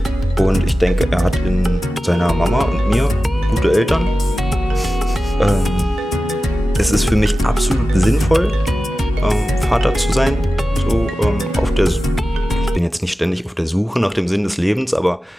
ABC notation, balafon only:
X:1
M:4/4
L:1/16
Q:"Swing 16ths" 1/4=94
K:G#m
V:1 name="Balafon"
c z G z2 B z B c z A z2 G z F | z B G z2 B c z2 d z c z A B z | c z G z2 B z B c z A z2 G z F | z B G z2 B c z2 d z c z A B z |
c z B z2 c z B A z A z2 G z A |]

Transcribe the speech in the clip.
Und ich denke, er hat in seiner Mama und mir gute Eltern. Ähm, es ist für mich absolut sinnvoll, ähm, Vater zu sein. So ähm, auf der, ich bin jetzt nicht ständig auf der Suche nach dem Sinn des Lebens, aber